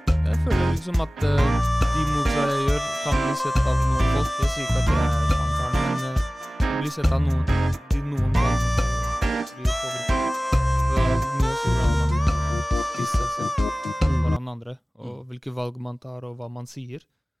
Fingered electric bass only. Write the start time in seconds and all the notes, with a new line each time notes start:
0.08 D#2
0.52 F1
1.21 G1
1.39 A#1
3.56 C2
4.00 A1
4.69 A#1
4.87 D2
7.04 D#2
7.49 F1
8.18 G1
8.36 A#1
10.53 C2
10.97 A1
11.67 A#1
11.85 D2
14.02 D#2